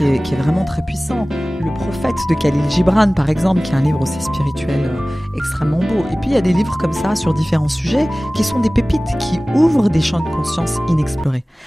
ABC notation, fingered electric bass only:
X:1
M:4/4
L:1/8
Q:1/4=213
K:C
V:1 name="Fingered electric bass" clef=bass
E,,3 _E,,3 D,,2- | D,,3 A,,,3 E,,,2- | E,,,3 B,,,3 A,,,2- | A,,,3 E,,3 D,,2- |
D,,3 G,,,3 C,,2- | C,,3 A,,,3 D,,2- | D,,3 G,,,3 C,,2- | C,,3 G,,3 _B,,,2- |
_B,,,3 _B,,3 _E,,2- | _E,,3 _B,,,3 C,,2 |]